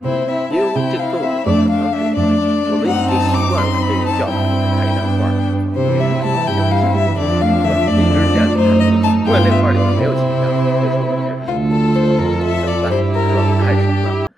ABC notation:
X:1
M:6/8
L:1/16
Q:3/8=84
K:C
V:1 name="Violin"
c2 e2 a2 g2 f2 e2 | d2 f2 e2 d6 | ^f2 a2 d'2 c'2 b2 a2 | g8- g2 z2 |
c2 e2 a2 g2 f2 e2 | d2 f2 e2 d6 | c2 ^d2 a2 g2 e2 =d2 | c8- c2 z2 |
[K:Dm] F2 A2 c2 B2 e2 d2 | c2 B2 A2 G6 |]
V:2 name="Violin"
E2 E2 E2 E2 E2 E2 | D2 D2 D2 D2 D2 D2 | ^D6 D6 | E6 D4 z2 |
E12 | D12 | ^D6 F6 | E8- E2 z2 |
[K:Dm] A12 | G6 G6 |]
V:3 name="Viola"
C2 C2 C2 C2 C2 C2 | A,2 A,2 A,2 A,2 A,2 A,2 | C6 C6 | C6 B,4 z2 |
C, E, G, C G, E, C, E, G, C G, E, | D, F, A, F, D, F, A, F, D, F, A, F, | A,6 B,6 | C8- C2 z2 |
[K:Dm] F12 | E6 D2 D2 E2 |]
V:4 name="Cello" clef=bass
C,6 C,6 | F,,6 F,,6 | ^F,,12 | G,,6 G,,4 z2 |
C,6 G,,6 | F,,6 F,,6 | ^F,,6 G,,6 | C,8- C,2 z2 |
[K:Dm] D,,6 F,,6 | G,,12 |]